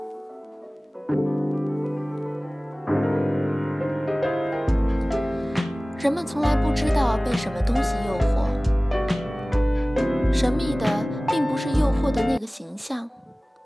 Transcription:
1.09 D3 G3
1.13 C4 F4
1.18 A4
2.87 G#2 D3 G3
2.93 C4 F4 A4
3.03 A#4
3.81 D#4 C5
4.07 G4 D#5
4.22 E4 G#4 C5 F5
4.52 A#4 G5
4.67 F2 E3 A3 E4 G5, kick, closed hi-hat
5.11 G4 E5, closed hi-hat
5.57 snare, clap, closed hi-hat
6.00 closed hi-hat
6.43 G#2 C3 G#3 C4 G#4 A#4 F5, kick, closed hi-hat
6.82 D5
6.87 G4 D#5, kick, closed hi-hat
7.33 snare, clap, closed hi-hat
7.60 kick
7.75 G#4 F5, closed hi-hat
8.20 G2 B2 G3 B3 G4 A4 E5 F#5, kick, closed hi-hat
8.64 kick, closed hi-hat
8.91 F#4 D5
9.10 snare, clap, closed hi-hat
9.52 D3 E3 D4 B4 D5, kick, closed hi-hat
9.96 B2 C3 E3 E4 C5, closed hi-hat
10.24 kick
10.44 closed hi-hat
10.86 snare, clap, closed hi-hat
11.28 C5 A5, closed hi-hat
11.73 F2 C3 E3 G3 A3 A4 F5, kick, closed hi-hat
12.17 A4 F5, closed hi-hat

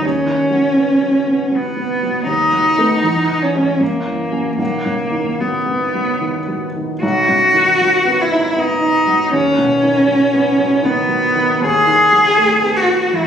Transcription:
0.02 D#2 C#4
0.26 D#3
0.50 F#3
0.77 B3
1.03 F#3
1.27 B3
1.51 F#3
1.55 B3
1.77 B3
2.03 F#3
2.26 D#2 D#4
2.52 F#3
2.78 A3 B3
3.04 E2
3.28 E3
3.42 C#4
3.55 G#3 C#4
3.80 F#2 A#3
4.06 E3
4.32 F#3 C#4
4.58 B1 A#3
4.85 F#2
5.12 D#3
5.40 F#3 B3
5.66 B3
5.95 F#3
6.21 D#3
6.48 F#3
6.76 D#3
7.02 B1 F#4
7.28 F#2
7.54 D#3
7.80 F#3
8.05 B3
8.21 E4
8.31 D#4
8.56 B3 D#4
8.81 D#4
9.07 F#3
9.33 D#2 C#4
9.58 B2
9.83 D#3
10.07 F#3
10.34 B3
10.58 F#3
10.82 D#3 B3
11.09 F#3
11.35 D#3
11.61 D#2
11.66 G#4
11.87 D#3
12.12 F#3
12.37 A3
12.62 B3
12.76 F#4
12.88 F#4
13.13 E2 E4
13.23 F#4

